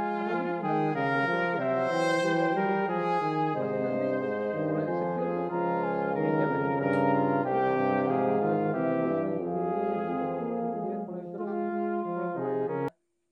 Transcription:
Already playing: trumpet F4, cornet G#5
0.00 trombone G#3
0.31 trombone F3, cornet G#5
0.63 trombone D#3, trumpet G#4, cornet G5
0.95 trombone C#3, trumpet A#4, cornet F5
1.28 trombone F3, cornet F5
1.58 trombone C3, trumpet C5, cornet E5
1.90 trombone E3, cornet G5
2.22 trombone E3, cornet G5
2.55 trombone G3, trumpet A#4
2.88 trombone F3, trumpet G#4, cornet G#5
3.22 trombone D#3, cornet G#5
3.54 euphonium G#2, trombone C3, trumpet C5, cornet D#5
3.88 euphonium G2
4.20 euphonium G#2, cornet D#5
4.53 euphonium G2, trombone D#3
4.86 euphonium F2, trombone F3, trumpet C5, cornet G#5
5.18 trumpet G#4
5.50 euphonium C#2, trombone F3, trumpet F4, cornet A#5
5.84 cornet G#5
6.16 trombone D#3, trumpet A#4, cornet A#5
6.48 euphonium F2, trombone C#3
6.81 euphonium G2, trumpet A#4, cornet A#5
7.14 trumpet F4
7.44 euphonium C2, trombone C3, trumpet G4, cornet G5
7.77 euphonium G2
8.07 euphonium G#2, trumpet G#4, cornet F5
8.41 trombone D#3, trumpet F4
8.73 euphonium C3, trombone E3, trumpet G4, cornet E5
9.07 euphonium G2
9.39 euphonium F2, trombone F3, trumpet G#4, cornet F5
9.74 trombone G#3
10.08 trombone C4
10.41 trombone A#3
10.74 trombone G#3
11.07 trombone F3
11.38 trombone G#3, cornet F4, trumpet F4
11.46 cornet G4
11.53 cornet F4
11.72 trombone G#3
12.03 trombone F3, trumpet F4
12.34 trombone C3, trumpet D#4
12.39 cornet G#4
12.68 trombone C#3, trumpet C#4, cornet A#4

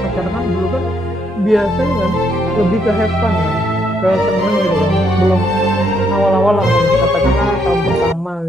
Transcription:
Already playing: double bass section C2, cello section C2, violin section E4 A#4 E5, viola section C5
0.11 double bass section F1, cello section F2, violin section F4 G#4 F5, viola section G#4
0.82 viola section A#4
1.16 viola section C5
1.49 double bass section F1, cello section F2, violin section A4 A5
1.82 violin section C5 C6
2.14 double bass section E1, cello section E2, violin section A4 A5, viola section C5
2.32 violin section G4 G5
2.47 violin section F4 F5
2.80 double bass section F1, cello section F2, violin section G4 G5, viola section E5
3.28 violin section A4 A5
3.45 double bass section A1, cello section A2
4.09 double bass section G1, cello section G2, violin section A#4 A#5, viola section D5
4.40 violin section C5 C6
4.73 double bass section F#1, cello section F#2, violin section A4 A5
4.89 violin section G4 G5
5.04 violin section F#4 F#5
5.35 double bass section G1, cello section G2, violin section A4 A5, viola section C5
5.84 violin section A#4 A#5
6.01 viola section A#4
6.31 viola section A4
6.62 double bass section A#1, cello section A#2, viola section G#4, violin section C5 C6
6.93 double bass section A#1, cello section A#2, violin section C#5 C#6
7.24 double bass section C2, cello section C3, viola section G4, violin section A#4 A#5
7.40 cello section C3, violin section G#4 G#5
7.55 violin section G4 G5
7.86 double bass section F1, cello section F2, viola section F4, violin section A#4 A#5

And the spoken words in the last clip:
pacaran kan dulu kan biasanya kan lebih ke have fun kan ke seneng gitu kan. Belum awal-awal lah mungkin katakanlah tahun pertama